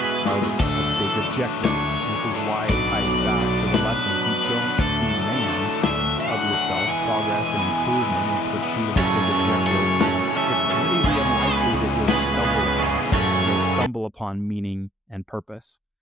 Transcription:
Already playing: G#3 B3 E4 F#4 G#4 B4 E5
0.25 G#3 B3 E4 F#4 G#4 E5, snare
0.42 snare
0.59 D2 D3 F#3 A3 D4 A4, kick, crash
0.94 E3, closed hi-hat
1.29 D3 F#3 A3 D4, closed hi-hat
1.64 D2 D3 F#3 A3 D4 C#5, snare, closed hi-hat
2.00 E3, closed hi-hat
2.34 F#3 A3 D4, closed hi-hat
2.69 B1 B2 F#3 B3 D4 D5, kick, closed hi-hat
3.04 F#3, closed hi-hat
3.39 B2 F#3 B3 D4, closed hi-hat
3.73 B2 F#3 B3 D4 B4, snare, closed hi-hat
4.09 F#3, closed hi-hat
4.43 F#3 B3 D4, closed hi-hat
4.77 D2 D3 F#3 A3 D4 A4, kick, closed hi-hat
5.14 E3, closed hi-hat
5.48 D3 F#3 A3 D4, closed hi-hat
5.82 D2 D3 F#3 A3 D4 E5, snare, closed hi-hat
6.18 E3 F#5, closed hi-hat
6.52 F#3 A3 D4, closed hi-hat
6.87 E3 G#3 B3 E4 G#5
7.22 E3
7.57 E3 G#3 B3 E4
7.92 E3 G#3 B3 E4
8.27 E3
8.61 G#3 B3 E4
8.96 F#2 C#3 E3 F#3 A3 C#4 A4 C#5 A6, kick, crash
9.30 F#2 C#3 E3 F#3 A3 C#4 A4, ride
9.66 C#5 A6, ride
9.99 F#2 C#3 E3 F#3 A3 C#4 A4, snare, ride
10.34 F#2 C#3 E3 F#3 A3 C#4 A4 E5 C#7, ride
10.69 F#2 C#3 E3 F#3 A3 C#4 A4 E5 C#7, ride
11.04 C#2 C#3 E3 G#3 B3 C#4 G#4 C#5 G#6, kick, ride
11.38 C#3 E3 G#3 B3 C#4 G#4, ride
11.55 B4
11.73 C#2, ride
12.08 C#3 E3 G#3 B3 C#4 G#4 B4 G#6, snare, ride
12.43 C#3 E3 G#3 B3 C#4 G#4, ride
12.78 C#3 E3 G#3 B3 C#4 G#4, ride
13.11 F#2 C#3 E3 F#3 A3 C#4 A4 C#5 A6, kick, crash
13.46 F#2 C#3 E3 F#3 A3 C#4 A4, ride
13.82 C#5 A6, ride

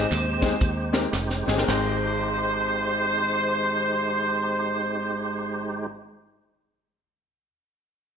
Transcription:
Already playing: G#2 G#3 C4 D#4 G4 C5
0.11 D#2, clap, closed hi-hat, tambourine
0.41 G#3 C4 D#4 G4 G#4, kick, snare, closed hi-hat, tambourine
0.61 D#2, kick, closed hi-hat, tambourine
0.92 G#3 C4 D#4 G4 A#4, snare, clap, closed hi-hat, tambourine
1.13 F1, snare, clap, tambourine
1.30 snare
1.46 G1 G#3 C4 D#4 G4 G#4, snare, tambourine
1.56 G#3 C4 D#4 G4 A#4, snare
1.64 G#1 G#3 C4
1.68 G#1 G#3 D#4 G4 C5, snare, clap, open hi-hat

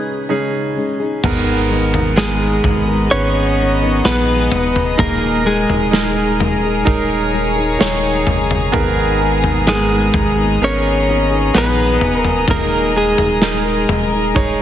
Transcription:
Already playing: C#3 G#3 C#4 D#4 G#4 B4
0.29 C#3 G#3 C#4 D#4 G#4
0.76 G#3 C#4 D#4 G#4
1.00 C#4 D#4 G#4
1.23 G#1 G#2 D#3 G#3 B3 D#4 G#4 A#4 D#5 A#5, kick, floor tom, crash
1.70 G#3 B3 D#4 A#4
1.94 G#3 B3 D#4 A#4, floor tom
2.16 G#2 D#3 G#3 B3 D#4 G#4 A#4, snare
2.41 G#3 B3 D#4 A#4
2.64 G#1 G#3 B3 D#4, kick, floor tom
2.68 A#4
2.88 G#3 B3 D#4 A#4
3.10 G#1 B3 C#4 G#4 B4 C#5
3.59 G#3 B3 D#4 A#4
3.82 G#3 B3 D#4 A#4
4.04 A#1 G#2 D#3 G#3 B3 D#4 G#4 B4, snare
4.51 E1 G#3 B3 D#4, floor tom
4.76 floor tom
4.97 D#1 A#2 D#3 G#3 A#3 D#4 G#4 A#4, kick, floor tom
5.45 G#3 D#4 G#4 A#4
5.69 D#1 D#4 G#4 A#4, floor tom
5.91 D#3 G#3 D#4 G#4 A#4, snare
6.16 D#4 G#4 A#4
6.39 G#3 D#4 G#4 A#4, floor tom
6.63 D#4 G#4 A#4
6.85 D#1 D#4 G#4 A#4 C#5, kick
7.32 G#3 D#4 G#4 A#4
7.56 D#4 G#4 A#4
7.79 D#1 D#3 G#3 D#4 G#4 A#4 C#5, snare
8.26 F#1 G#3 D#4 G#4 A#4, floor tom
8.51 floor tom
8.72 G#1 G#2 D#3 A#3 B3 D#4 G#4 A#4 D#5, kick, floor tom
9.20 A#3 B3 D#4 G#4
9.43 A#3 B3 D#4 G#4, floor tom
9.67 G#2 D#3 G#3 B3 D#4 G#4 A#4, snare
9.90 A#3 B3 D#4 G#4
10.13 G#1 A#3 B3 D#4 G#4, kick, floor tom
10.37 A#3 B3 D#4 G#4
10.60 G#1 B3 C#4 G#4 A#4
10.64 C#5
11.07 A#3 B3 D#4 G#4
11.31 A#3 B3 D#4 G#4
11.54 A#1 G#2 D#3 B3 D#4 G#4 B4, snare
11.58 B4
12.01 E1 B3 D#4 G#4, floor tom
12.18 A#4
12.25 floor tom
12.48 D#1 A#2 D#3 G#3 A#3 D#4 G#4 A#4, kick, floor tom
12.94 G#3 D#4 G#4 A#4
13.18 D#1 D#4 G#4 A#4, floor tom
13.41 D#3 G#3 D#4 G#4 A#4, snare
13.65 D#4 G#4 A#4
13.88 D#1 G#3 D#4 G#4 A#4, floor tom
14.12 D#4 G#4 A#4
14.35 D#1 D#4 G#4 C#5, kick

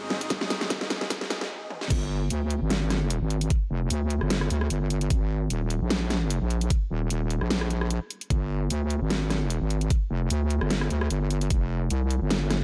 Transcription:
Already playing: G#2 D#3 C4 G#4 D#5
0.10 snare
0.21 closed hi-hat
0.30 kick, snare, closed hi-hat
0.41 snare
0.50 snare, closed hi-hat
0.61 snare, closed hi-hat
0.70 kick, snare, closed hi-hat
0.81 snare
0.90 snare, closed hi-hat
1.01 snare
1.10 kick, snare, closed hi-hat
1.21 snare
1.30 snare, closed hi-hat
1.41 snare
1.70 high tom
1.81 snare
1.90 G1, kick, closed hi-hat, crash
2.30 D2, closed hi-hat
2.50 closed hi-hat
2.61 G#1
2.70 snare, closed hi-hat
2.90 cross-stick, snare, closed hi-hat
3.10 closed hi-hat
3.21 G#1
3.30 closed hi-hat
3.41 closed hi-hat
3.50 kick, closed hi-hat
3.70 F1
3.90 D2, closed hi-hat
4.10 closed hi-hat
4.21 G1, cross-stick
4.30 snare, closed hi-hat
4.41 cross-stick
4.50 D2, closed hi-hat
4.61 cross-stick
4.70 G1, closed hi-hat
4.90 closed hi-hat
5.01 closed hi-hat
5.10 G#1, kick, closed hi-hat
5.50 D#1, closed hi-hat
5.70 closed hi-hat
5.81 A#1
5.90 snare, closed hi-hat
6.10 cross-stick, snare, closed hi-hat
6.30 closed hi-hat
6.41 A#1
6.50 closed hi-hat
6.61 closed hi-hat
6.70 kick, closed hi-hat
6.90 D#1
7.10 D#1, closed hi-hat
7.30 closed hi-hat
7.41 A#1, cross-stick
7.50 snare, closed hi-hat
7.61 cross-stick
7.70 closed hi-hat
7.81 cross-stick
7.90 closed hi-hat
8.10 closed hi-hat
8.21 closed hi-hat
8.30 G1, kick, closed hi-hat
8.70 D2, closed hi-hat
8.90 closed hi-hat
9.01 G#1
9.10 snare, closed hi-hat
9.30 cross-stick, snare, closed hi-hat
9.50 closed hi-hat
9.61 G#1
9.70 closed hi-hat
9.81 closed hi-hat
9.90 kick, closed hi-hat
10.10 F1
10.30 D2, closed hi-hat
10.50 closed hi-hat
10.61 G1, cross-stick
10.70 snare, closed hi-hat
10.81 cross-stick
10.90 D2, closed hi-hat
11.01 cross-stick
11.10 G1, closed hi-hat
11.30 closed hi-hat
11.41 closed hi-hat
11.50 F1, kick, closed hi-hat
11.90 C2, closed hi-hat
12.11 closed hi-hat
12.21 G1
12.30 snare, closed hi-hat
12.50 cross-stick, snare, closed hi-hat

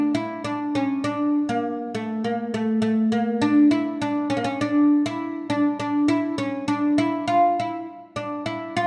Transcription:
Already playing: D4
0.15 E4
0.44 D4
0.75 C#4
1.04 D4
1.49 A#3
1.95 A3
2.24 A#3
2.54 A3
2.82 A3
3.12 A#3
3.42 D4
3.71 E4
4.02 D4
4.30 C#4
4.37 A#3
4.44 C#4
4.61 D4
5.06 E4
5.50 D4
5.80 D4
6.08 E4
6.38 C#4
6.68 D4
6.98 E4
7.28 F4
7.60 E4
8.16 D4
8.46 E4
8.77 F4

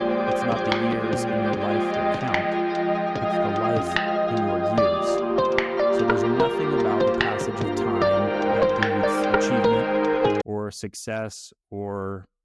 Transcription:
Already playing: A#1 G#3 A#3 F4 G4 C5 D5 G5
0.32 closed hi-hat
0.52 A#1, kick, closed hi-hat
0.59 closed hi-hat
0.66 closed hi-hat
0.72 finger snap, closed hi-hat
0.92 A#1, kick
1.13 A#2, kick, closed hi-hat
1.33 A#1
1.53 F1 F3 F4 D#5 G5, kick, closed hi-hat
1.94 F2, closed hi-hat
2.14 F1, kick, closed hi-hat
2.21 closed hi-hat
2.28 closed hi-hat
2.34 finger snap, closed hi-hat
2.75 closed hi-hat
2.85 G#1
3.15 F1, kick, closed hi-hat
3.56 closed hi-hat
3.76 F2, kick, closed hi-hat
3.81 closed hi-hat
3.87 closed hi-hat
3.92 closed hi-hat
3.96 finger snap, closed hi-hat
4.37 closed hi-hat
4.77 G1 G3 A#3 F4 G4 A#4 D5, kick, closed hi-hat
5.18 closed hi-hat
5.38 G1 C5, kick, closed hi-hat
5.45 closed hi-hat
5.52 closed hi-hat
5.58 finger snap, closed hi-hat
5.79 D5
5.99 closed hi-hat
6.09 cross-stick
6.40 G1 A#4, kick, closed hi-hat
6.80 closed hi-hat
7.00 G1 C5, kick, closed hi-hat
7.07 closed hi-hat
7.14 closed hi-hat
7.21 finger snap, closed hi-hat
7.41 G1, kick
7.61 G2, kick, closed hi-hat
7.82 G1
8.02 G#1 G#3 D#4 A#4 C5 D5 G5, kick, closed hi-hat
8.42 G#2, closed hi-hat
8.62 G#1 C5, kick, closed hi-hat
8.70 closed hi-hat
8.76 closed hi-hat
8.83 finger snap, closed hi-hat
9.03 D5
9.24 closed hi-hat
9.34 C2, cross-stick
9.64 G#1 A#4, kick, closed hi-hat
10.05 closed hi-hat
10.24 G#2 G#4, kick, closed hi-hat
10.30 closed hi-hat
10.35 closed hi-hat

